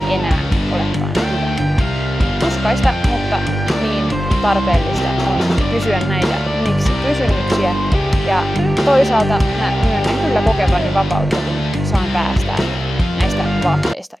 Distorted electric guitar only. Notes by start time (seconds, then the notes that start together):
Already playing: G2 D3 G3
0.30 C#3 G#3 C#4
0.50 G2 D3 G3
0.94 G2 D3
1.15 D3 A3 D4
1.57 G2 D3
1.78 C3 G3 C4
2.21 G2 D3 G3
2.42 C3 G3 C4
2.83 F3 C4 F4
3.03 G2 D3 G3
3.46 G2 D3
3.66 D3 A3 D4
4.09 G2 D3
4.30 C3 G3 C4
4.72 G2 D3 G3
4.94 C3 G3 C4
5.37 F3 C4 F4
5.58 G2 D3 G3
6.02 G2 D3
6.21 D3 A3 D4
6.66 G2 D3
6.85 C3 G3 C4
7.29 G2 D3 G3
7.92 C#3 G#3 C#4
8.14 G2 D3 G3
8.56 G2 D3
8.77 D3 A3 D4
9.19 G2 D3
9.40 C3 G3 C4
9.84 G2 D3 G3
10.48 C#3 G#3 C#4
10.69 G2 D3 G3
11.11 G2 D3
11.32 D3 A3 D4
11.74 G2 D3
11.96 C3 G3 C4
12.39 G2 D3 G3
12.59 C3 G3 C4
13.00 F3 C4 F4
13.21 G2 D3 G3
13.63 G2 D3
13.84 D3 A3 D4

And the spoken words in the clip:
enää olekaan hyvä. Tuskaista, mutta niin tarpeellista on kysyä näitä miksi-kysymyksiä ja toisaalta mä myönnän kyllä kokevani vapautta, kun saan päästää näistä vaatteista